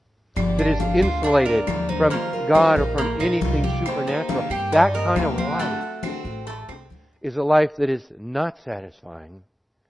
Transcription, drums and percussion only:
0.36 high bongo medium
0.36 high conga soft
0.36 claves medium
0.58 high bongo soft
0.58 high conga soft
0.80 high bongo medium
0.80 high conga medium
1.01 high bongo soft
1.01 high conga soft
1.01 claves medium
1.23 high bongo medium
1.23 high conga soft
1.46 high conga soft
1.67 high bongo medium
1.67 low bongo medium
1.67 high conga medium
1.67 claves medium
1.89 high bongo soft
1.89 high conga medium
2.10 high bongo medium
2.10 high conga soft
2.33 high conga soft
2.54 high bongo medium
2.54 high conga medium
2.54 claves medium
2.76 high bongo soft
2.76 high conga soft
2.98 high bongo medium
2.98 high conga soft
3.20 high bongo soft
3.20 high conga soft
3.20 claves medium
3.41 high bongo medium
3.41 low bongo medium
3.41 high conga medium
3.64 high bongo soft
3.64 high conga medium
3.85 high bongo medium
3.85 high conga soft
3.85 claves medium
4.07 high bongo soft
4.07 high conga soft
4.29 high bongo medium
4.29 high conga medium
4.51 high bongo soft
4.51 high conga soft
4.51 claves medium
4.72 high bongo medium
4.72 high conga soft
4.95 high conga soft
5.16 high bongo medium
5.16 low bongo medium
5.16 high conga medium
5.16 claves medium
5.38 high bongo soft
5.38 high conga medium
5.60 high bongo medium
5.60 high conga soft
5.81 high conga soft
6.03 high bongo medium
6.03 high conga medium
6.03 claves medium
6.25 high bongo soft
6.25 high conga soft
6.47 high bongo medium
6.47 high conga soft
6.69 high bongo medium
6.69 high conga soft
6.69 claves medium
6.90 low bongo medium
6.90 high conga medium
7.13 low bongo medium

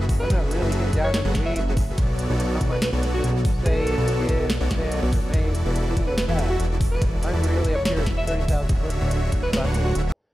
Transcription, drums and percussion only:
0.09 kick loud
0.09 open hi-hat medium
0.30 kick loud
0.30 closed hi-hat medium
0.51 closed hi-hat medium
0.72 closed hi-hat medium
0.93 kick medium
0.93 closed hi-hat medium
1.14 snare loud
1.14 closed hi-hat medium
1.35 kick medium
1.35 snare medium
1.35 closed hi-hat medium
1.56 closed hi-hat medium
1.77 kick loud
1.77 open hi-hat medium
1.98 kick loud
1.98 closed hi-hat medium
2.19 closed hi-hat medium
2.40 closed hi-hat medium
2.61 kick medium
2.61 closed hi-hat medium
2.82 snare loud
2.82 closed hi-hat medium
3.03 closed hi-hat medium
3.24 closed hi-hat medium
3.45 kick loud
3.45 open hi-hat medium
3.66 kick loud
3.66 closed hi-hat medium
3.87 closed hi-hat medium
4.08 closed hi-hat medium
4.29 kick medium
4.29 closed hi-hat medium
4.50 snare loud
4.50 closed hi-hat medium
4.71 kick medium
4.71 snare medium
4.71 closed hi-hat medium
4.92 closed hi-hat medium
5.13 kick loud
5.13 open hi-hat medium
5.34 kick loud
5.34 closed hi-hat medium
5.55 closed hi-hat medium
5.76 closed hi-hat medium
5.97 kick medium
5.97 closed hi-hat medium
6.18 snare loud
6.18 closed hi-hat medium
6.39 closed hi-hat medium
6.60 closed hi-hat medium
6.81 kick loud
6.81 open hi-hat loud
7.02 kick loud
7.02 closed hi-hat medium
7.23 closed hi-hat medium
7.44 closed hi-hat medium
7.65 kick medium
7.65 closed hi-hat medium
7.85 snare loud
7.85 closed hi-hat medium
8.06 kick medium
8.06 snare medium
8.06 closed hi-hat medium
8.27 closed hi-hat medium
8.48 kick loud
8.48 open hi-hat loud
8.69 kick loud
8.69 closed hi-hat medium
8.90 closed hi-hat medium
9.11 closed hi-hat medium
9.32 kick medium
9.32 closed hi-hat medium
9.53 snare loud
9.53 closed hi-hat medium
9.74 closed hi-hat medium
9.95 closed hi-hat medium

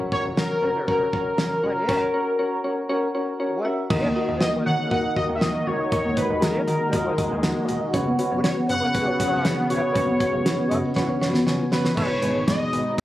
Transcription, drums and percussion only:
0.12 kick medium
0.37 snare loud
0.88 kick medium
1.13 kick medium
1.38 snare loud
1.89 kick loud
1.89 crash medium
3.90 kick loud
3.90 crash medium
4.41 snare loud
4.91 kick medium
5.16 kick medium
5.41 snare loud
5.92 kick loud
5.92 closed hi-hat medium
6.17 kick loud
6.17 closed hi-hat medium
6.42 snare loud
6.42 closed hi-hat medium
6.68 closed hi-hat medium
6.93 kick medium
6.93 closed hi-hat medium
7.18 kick medium
7.18 closed hi-hat medium
7.43 snare loud
7.43 closed hi-hat medium
7.69 closed hi-hat medium
7.94 kick loud
7.94 closed hi-hat medium
8.19 closed hi-hat medium
8.44 snare loud
8.44 closed hi-hat medium
8.69 closed hi-hat medium
8.94 kick medium
8.94 closed hi-hat medium
9.20 kick medium
9.20 closed hi-hat medium
9.45 snare loud
9.45 closed hi-hat medium
9.70 closed hi-hat medium
9.95 kick loud
9.95 closed hi-hat medium
10.20 kick loud
10.20 closed hi-hat medium
10.46 snare loud
10.46 closed hi-hat medium
10.71 closed hi-hat medium
10.96 kick medium
10.96 snare medium
11.22 snare medium
11.34 snare medium
11.47 snare medium
11.72 snare loud
11.85 snare medium
11.97 kick loud
11.97 crash medium
12.22 closed hi-hat medium
12.48 kick loud
12.48 snare loud
12.48 closed hi-hat medium
12.73 closed hi-hat medium

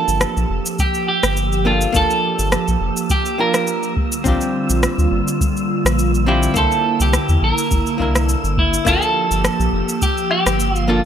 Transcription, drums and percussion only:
0.08 shaker medium
0.21 cross-stick medium
0.21 shaker medium
0.37 shaker soft
0.66 shaker medium
0.79 kick loud
0.79 shaker medium
0.94 shaker soft
1.23 cross-stick medium
1.23 shaker medium
1.37 shaker soft
1.52 shaker soft
1.81 shaker medium
1.94 kick loud
1.94 shaker medium
2.10 shaker soft
2.39 shaker medium
2.52 cross-stick medium
2.52 shaker medium
2.68 shaker soft
2.97 shaker medium
3.10 kick loud
3.10 shaker medium
3.26 shaker soft
3.54 cross-stick medium
3.54 shaker medium
3.67 shaker soft
3.83 shaker soft
3.97 kick loud
4.12 shaker medium
4.25 kick loud
4.25 shaker medium
4.41 shaker soft
4.70 shaker medium
4.83 cross-stick medium
4.83 shaker medium
4.99 shaker soft
5.28 shaker medium
5.41 kick loud
5.41 shaker medium
5.57 shaker soft
5.86 cross-stick medium
5.86 shaker medium
5.99 shaker medium
6.15 shaker soft
6.43 shaker medium
6.56 kick loud
6.56 shaker medium
6.72 shaker soft
7.00 shaker medium
7.13 cross-stick medium
7.13 shaker medium
7.29 shaker soft
7.58 shaker medium
7.71 kick loud
7.71 shaker medium
7.87 shaker soft
8.00 kick medium
8.15 cross-stick medium
8.15 shaker medium
8.29 shaker medium
8.45 shaker soft
8.58 kick loud
8.74 shaker medium
8.86 kick loud
8.86 low woodblock medium
8.86 shaker medium
9.02 shaker soft
9.31 shaker medium
9.44 cross-stick medium
9.44 shaker medium
9.60 shaker soft
9.89 shaker medium
10.02 kick loud
10.02 shaker medium
10.18 shaker soft
10.31 low woodblock medium
10.46 cross-stick medium
10.46 shaker medium
10.60 shaker medium
10.76 shaker soft

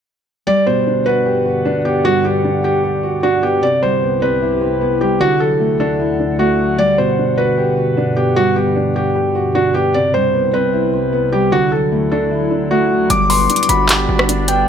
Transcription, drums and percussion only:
13.10 closed hi-hat medium
13.30 open hi-hat medium
13.50 closed hi-hat medium
13.56 closed hi-hat medium
13.63 closed hi-hat medium
13.69 closed hi-hat medium
13.89 clap loud
13.89 closed hi-hat medium
14.19 cross-stick loud
14.29 closed hi-hat medium
14.48 closed hi-hat medium

